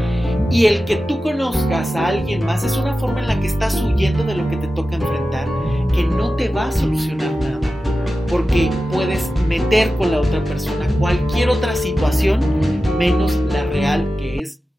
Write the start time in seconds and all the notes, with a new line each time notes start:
Already playing: A#1 A#2 F3 A3 D4
0.24 F3 A3 D4
0.45 F2
0.67 F2
0.89 F2 F3 A3 D4
1.53 D2 D3 C4 F#4 A#4
1.97 C4 F#4 A#4
2.19 A1
2.41 A1 A2
2.62 A1 C4 F#4 A#4
3.07 D4 F4 A#4
3.28 G1 G3
3.73 D4 F4 A#4
3.93 D2
4.14 D2 D3
4.36 D2 D4 F4 A#4
5.00 E1 E3 D4 G#4 C#5
5.46 D4 G#4 C#5
5.68 B1
5.89 B1 B2
6.10 B1 D4 G#4 C#5
6.53 D4 G4 A#4
6.76 D#2 D#3, kick, snare
6.98 snare
7.19 D4 G4 A#4, cross-stick, snare
7.40 A#1, kick, snare
7.62 A#1 A#2, kick, snare
7.84 A#1 D4 G4 A#4, snare
8.06 cross-stick, snare
8.27 kick, snare
8.49 D2 D3 C4 F#4 A#4, kick, cross-stick, snare
8.70 snare
8.92 C4 F#4 A#4, snare
9.14 A#1, kick, cross-stick, snare
9.36 A#1 D3, kick, snare
9.57 A#1 C4 F#4 A#4, snare
9.80 cross-stick, snare
10.01 A#3 F4 A4, kick, snare
10.23 G1 G3, kick, snare
10.45 snare
10.66 A#3 F4 A4, cross-stick, snare
10.88 D2, kick, snare
11.09 D2 D3, kick, snare
11.32 D2 A#3 F4 A4, snare
11.53 cross-stick, snare
11.75 kick, snare
11.97 C2 C3 D#3 A#3 D4, kick, cross-stick, snare
12.19 snare
12.40 D#3 A#3 D4, snare
12.62 G2, kick, cross-stick, snare
12.84 F2 F3 A3 D#4 F#4, kick, snare
13.06 C2 A3 D#4 F#4, snare
13.28 cross-stick, snare
13.49 A#3 F4 A4, kick, snare
13.72 G1 G3